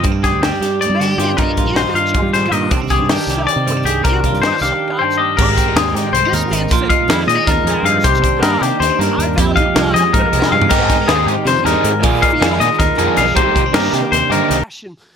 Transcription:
<<
  \new Staff \with { instrumentName = "Clean electric guitar" } { \time 7/8 \key c \minor \tempo 4 = 158 r8 aes'8 g'4 d''4 g'8 | bes'4 c''8 f''4 c''8 ees''8 | r8 aes'8 g'4 d''4 g'8 | bes'4 c''8 f''4 c''8 ees''8 |
bes'4 aes'8 g'8 c''8 bes'4 | r8 f''4 ees''8 bes'4 f''8 | c''4 bes'8 g'8 c''8 bes'4 | r8 f''4 ees''8 bes'4 f''8 |
bes'4 aes'8 g'8 c''8 bes'4 | r8 f''4 ees''8 bes'4 f''8 | c''4 bes'8 g'8 c''8 bes'4 | }
  \new Staff \with { instrumentName = "Overdriven electric guitar" } { \time 7/8 \key c \minor r2. r8 | r2. r8 | r2. r8 | r2. r8 |
r2. r8 | r2. r8 | r2. r8 | r2. r8 |
<aes c' ees' aes'>8 r8 <aes c' ees' aes'>8 r4 <aes c' ees' aes'>8 r8 | <f bes d' aes'>8 r8 <f bes d' aes'>8 r4 <f bes d' aes'>8 r8 | <g c' ees' g'>8 r8 <g c' ees' g'>8 r4 <g c' ees' g'>8 r8 | }
  \new Staff \with { instrumentName = "Clean electric guitar" } { \time 7/8 \key c \minor << { c'16 d'16 g'8 c'16 d'16 g'4 d'8 f'8 | ees'8 f'8 ees'8 f'2 | c'16 d'16 g'8 d'8 g'4 c'16 d'16 aes'8 | d'8 f'8 d'8 g'4 d'8 g'8 |
g'8 c'16 ees'16 c'4 c'16 ees'16 c'8 ees'8 | f'8 ees'8 aes4 ees'8 aes8 ees'8 | g'8 d'8 bes4 c'16 d'16 bes8 d'8 | g'8 ees'8 aes4 ees'8 aes8 ees'8 |
g'8 ees'8 c'2~ c'8 | f'8 ees'8 aes4 ees'8 aes8 ees'8 | g'8 c'16 d'16 bes2~ bes8 | } \\ { g,4 g4. d4 | g,4 ees4 g,8 aes,8 bes,8 | c4 ees4. g,4 | c4 ees4. g,4 |
aes,4 ees4. ees4 | bes,4 ees4. f,4 | c4 ees4. g,4 | f,4 f4. c4 |
aes,4 ees4 f,8 g,8 aes,8 | bes,4 ees4. f,4 | c4 ees4 c8 d8 ees8 | } >> }
  \new Staff \with { instrumentName = "Fingered electric bass" } { \clef bass \time 7/8 \key c \minor g,8. d,8 r16 g,8 r16 g8. g,8 | g,8. bes,,8 r16 g,8 r16 g8. g,8 | c,8. g,8 r16 c,8 r16 c8. c,8 | c,8. g,8 r16 c,16 r4. r16 |
aes,,8 r8 ees,8 aes,16 r16 c,16 r16 ees,16 r16 aes,,8 | bes,,8 r8 f,8 bes,16 r16 ees,16 r16 f,16 r16 g,8 | c,8 r8 g,8 c16 r16 ees,16 r16 g,16 r16 ees,8 | f,8 r8 c,8 f16 r16 aes,16 r16 c,16 r16 g,8 |
aes,8 r8 ees,8 aes,16 r16 c16 r16 ees,16 r16 aes,8 | bes,,8 r8 f,8 bes,16 r16 ees,16 r16 f,16 r16 b,,8 | c,8 r8 g,8 c16 r16 ees,16 r16 g,16 r16 c,8 | }
  \new DrumStaff \with { instrumentName = "Drums" } \drummode { \time 7/8 <hh bd>8 <hh bd sn>8 <hh sn>8 <hh sn>8 hh8 <hh sn>8 <hh sn>8 | <hh bd>8 <hh bd>8 <hh sn>8 hh8 <hh bd>8 <hh sn>8 hh8 | <hh bd>8 <hh bd>8 <hh sn>8 <hh sn>8 hh8 hh8 hh8 | <hh bd>8 <hh bd>8 <hh sn>8 <hh sn>8 r4. |
<cymc bd>8 <hh bd>8 <hh sn>8 <hh sn>8 hh8 hh8 hh8 | <hh bd>8 <hh bd>8 <hh sn>8 <hh sn>8 <hh bd sn>8 hh8 hh8 | <hh bd>8 <hh bd>8 <hh sn>8 <hh sn>8 <hh sn>8 <hh sn>8 hh8 | <hh bd>8 <hh bd>8 <hh sn>8 <hh sn>8 <hh bd>8 hh16 sn8 tomfh16 |
<cymc hh bd>8 <hh bd sn>8 <hh sn>8 hh8 <hh sn>8 <hh sn>8 hh8 | <hh bd>8 <hh bd>8 <hh sn>8 <hh sn>8 <hh bd sn>8 hh8 <hh sn>8 | <hh bd>8 <hh bd>8 <hh sn>8 <hh sn>8 <hh sn>8 hh8 <hh sn>8 | }
>>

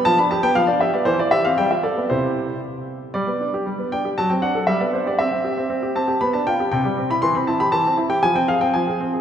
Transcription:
\new Staff \with { instrumentName = "Grand piano" } { \time 2/4 \key c \major \tempo 4 = 118 << { a''16 b''16 a''16 g''16 f''16 d''16 e''16 d''16 | c''16 d''16 e''16 f''16 g''16 e''16 d''8 | c''4 r4 | \key g \major d''4. g''8 |
a''16 g''16 fis''8 e''16 d''16 c''16 d''16 | e''4. a''8 | b''16 a''16 g''8 g''8. b''16 | \key c \major c'''16 b''16 a''16 b''16 a''8. g''16 |
aes''16 g''16 f''16 g''16 aes''8 r8 | } \\ { f16 d'16 g'16 b16 f16 d'16 g'16 b16 | e16 e'16 g'16 c'16 g16 f'16 a'16 b16 | <c e' g'>4 r4 | g16 b16 d'16 g'16 g16 b16 d'16 g'16 |
fis16 c'16 d'16 a'16 g16 b16 d'16 g'16 | c'16 c'16 g'16 c'16 c'16 g'16 c'16 g'16 | b16 d'16 f'16 g'16 c16 g16 c'16 e'16 | e16 c'16 e'16 g'16 e16 c'16 e'16 g'16 |
f16 c'16 aes'16 c'16 f16 aes'16 c'16 aes'16 | } >> }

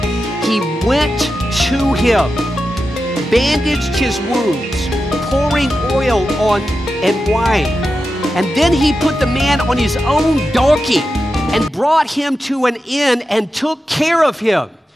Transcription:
<<
  \new Staff \with { instrumentName = "Clean electric guitar" } { \time 5/4 \key bes \dorian \tempo 4 = 154 aes'4 des''8 bes'4 aes'8 ees''4 f''8 ees''8 | aes'4 ees''8 des''4 c''8 bes'4 aes'8 f''8 | g'4 c''8 bes'4 aes'8 ees''4 f''8 ees''8 | aes'4 ees''8 c''4 bes'8 aes'4 g'8 ees''8 |
ges'4 c''8 bes'4 aes'8 ees''4 f''8 ees''8 | aes'4 ees''8 c''4 bes'8 aes'4 g'8 ees''8 | }
  \new Staff \with { instrumentName = "Clean electric guitar" } { \clef bass \time 5/4 \key bes \dorian << { r4 aes8 c'4 c'8 aes8 c'4.~ | c'4 aes4. c'8 aes8 c'4. | <f aes ees' g'>4 aes8 c'16 ees'8. ees'8 aes8 ees'4. | r4 aes8 ees'4 ees'8 aes8 ees'4. |
r4 aes8 c'16 ees'8. ees'8 aes8 ees'4. | r4 c'8 ees'4 ees'8 c'8 ees'4. | } \\ { bes,8 f4. f,2 bes,8 f8 | bes,8 f4. f,2 bes,8 f8 | f,8 f4. c2 f,8 f8 | f,8 f4. c2 f,8 f8 |
ges,8 ges4. des2 ges,8 ges8 | aes,8 ees4. aes,2 aes,8 ees8 | } >> }
  \new Staff \with { instrumentName = "Fingered electric bass" } { \clef bass \time 5/4 \key bes \dorian bes,,8 r4. bes,,8 bes,,4 bes,,8 f,8 des,8 | f,8 bes,,8 bes,,4 bes,,8 r4 bes,8 f,8 c,8 | f,,8 r4. f,,8 f,,4 f,,8 c,8 aes,,8 | c,8 f,,8 f,,4 f,,8 r4 f,8 c,8 f,,8 |
ges,,8 r4. ges,,8 ges,,4 ges,,8 des,8 bes,,8 | aes,,8 aes,,8 aes,,4 aes,,8 r4 aes,8 ees,8 aes,,8 | }
  \new DrumStaff \with { instrumentName = "Drums" } \drummode { \time 5/4 <cymc bd>8 <cymr sn>8 <cymr sn>8 cymr8 <bd cymr>8 <bd cymr>8 <cymr sn>8 <bd cymr>8 <bd cymr>8 <bd cymr>8 | <bd cymr>8 <bd cymr>8 <cymr sn>8 cymr8 <bd cymr>8 cymr8 <cymr sn>8 <bd cymr>8 <bd cymr>8 <bd cymr>8 | <cymc bd>8 cymr8 <cymr sn>8 cymr8 <bd cymr sn>8 <bd cymr sn>8 <cymr sn>8 <bd cymr>8 <bd cymr sn>8 <bd cymr sn>8 | <bd cymr>8 <bd cymr>8 <cymr sn>8 <cymr sn>8 <bd cymr sn>8 cymr8 <cymr sn>8 <bd cymr>8 <bd cymr>8 <bd cymr sn>8 |
<cymc bd>8 <cymr sn>8 <cymr sn>8 cymr8 <bd cymr>8 <bd cymr>8 <cymr sn>8 <bd cymr>8 <bd cymr sn>8 <bd cymr>8 | <bd cymr>8 <bd cymr>8 <cymr sn>8 <cymr sn>8 <bd cymr sn>8 <cymr sn>8 <cymr sn>8 <bd cymr sn>8 \tuplet 3/2 { <bd sn>8 sn8 sn8 } | }
>>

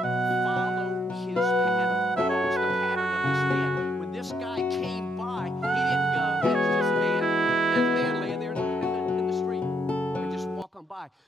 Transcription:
<<
  \new Staff \with { instrumentName = "Oboe" } { \time 4/4 \key fis \minor \tempo 4 = 113 fis''2 r8 fis''4. | e''16 cis''8 b'8. fis'2 r8 | r2 r8 fis''4. | e''16 cis''8 b'8. e'2 r8 |
r1 | }
  \new Staff \with { instrumentName = "Steel-string acoustic guitar" } { \clef bass \time 4/4 \key fis \minor << { r8 fis'2 b'4. | <fis cis' fis' a'>8 fis'2 cis'4. | r8 fis'2 a'4. | <gis b fis' gis'>8 fis'2 b4. |
<fis cis' fis' a'>8 fis'2 a'4. | } \\ { <b, fis>4 fis4 fis4 a,8 gis,8 | fis,4 fis4 cis4 fis4 | fis,4 fis4 cis4 cis8 dis8 | e4 gis4 e4 dis8 e8 |
fis,4 fis4 cis4 fis4 | } >> }
>>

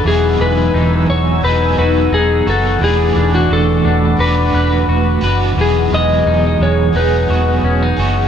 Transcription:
<<
  \new Staff \with { instrumentName = "Analog synth pad" } { \time 4/4 \key e \major \tempo 4 = 87 << { <dis' gis'' e'''>1 | <b' d'''>1 | <gis' dis'''>1 | } \\ { fis''1~ | fis''1~ | fis''1 | } >> }
  \new Staff \with { instrumentName = "Electric slide guitar" } { \time 4/4 \key e \major gis'8 b'4 cis''8 b'8 b'8 gis'8 a'8 | gis'8. fis'16 a'4 b'4. r8 | gis'8 dis''4 cis''8 b'4. r8 | }
  \new Staff \with { instrumentName = "Clean electric guitar" } { \time 4/4 \key e \major e8 gis8 dis'4 dis'8 fis'8 dis'8 fis'8 | e8 d'8 fis'8 d'8 fis'8 b'8 fis'8 b'8 | e8 gis8 dis'8 gis8 dis'8 fis'8 cis'16 dis'16 fis'8 | }
  \new Staff \with { instrumentName = "Overdriven electric guitar" } { \time 4/4 \key e \major <e fis b dis' gis'>2 <fis b dis' gis'>4. <b dis'>8 | <e a d' fis' b'>2 <a d' fis' b'>4. <d' fis' b'>8 | <e fis b dis' gis'>2 <fis b dis' gis'>4. <b dis' gis'>8 | }
  \new Staff \with { instrumentName = "Fingered electric bass" } { \clef bass \time 4/4 \key e \major e,,8 e,,8 e,,8 e,,8 e,,8 e,,8 e,,8 fis,,8 | e,,8 e,,8 e,,8 e,,8 e,,8 e,,8 e,,8 fis,,8 | e,,8 e,,8 e,,8 e,,8 e,,8 e,,8 e,,8 fis,,8 | }
>>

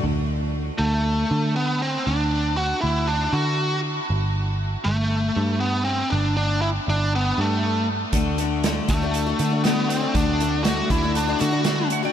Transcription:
<<
  \new Staff \with { instrumentName = "Electric slide guitar" } { \time 4/4 \key d \mixolydian \tempo 4 = 119 r1 | r1 | r1 | r1 |
r1 | r2. r8 fis''16 g''16 | }
  \new Staff \with { instrumentName = "Lead electric guitar" } { \time 4/4 \key d \mixolydian r4. a4. b8 c'8 | d'4 fis'8 e'8 d'8 fis'4 r8 | r4. a4. b8 c'8 | d'8 d'8 e'8 d'8 b8 a4 r8 |
r4. a4. b8 c'8 | d'4 fis'8 e'8 d'8 fis'4 r8 | }
  \new Staff \with { instrumentName = "Steel-string acoustic guitar" } { \time 4/4 \key d \mixolydian r1 | r1 | r1 | r1 |
<d a d' fis'>8 <d a d' fis'>8 <d a d' fis'>8 <d a d' fis'>16 <a d' fis'>8 <a d' fis'>16 <d a d' fis'>16 <a d' fis'>16 <d a d' fis'>8. <a d' fis'>16 | <d a d' fis'>8 <d a d' fis'>8 <d a d' fis'>8 <d a d' fis'>16 <a d' fis'>8 <a d' fis'>16 <d a d' fis'>16 <a d' fis'>16 <d a d' fis'>8. <a d' fis'>16 | }
  \new Staff \with { instrumentName = "Picked electric bass" } { \clef bass \time 4/4 \key d \mixolydian d,4. d,4 d4. | d,4. d,4 d4. | g,,4. g,,4 g,4. | g,,4. g,,4 g,4. |
d,4. d,4 d4. | d,4. d,4 d4. | }
  \new DrumStaff \with { instrumentName = "Drums" } \drummode { \time 4/4 r4 r4 r4 r4 | r4 r4 r4 r4 | r4 r4 r4 r4 | r4 r4 r4 r4 |
<hh bd>8 hh8 <hh sn>8 <hh bd>8 hh8 hh8 <hh sn>8 hh8 | <hh bd>8 hh8 <hh sn>8 <hh bd>8 hh8 hh8 <hh sn>8 hh8 | }
>>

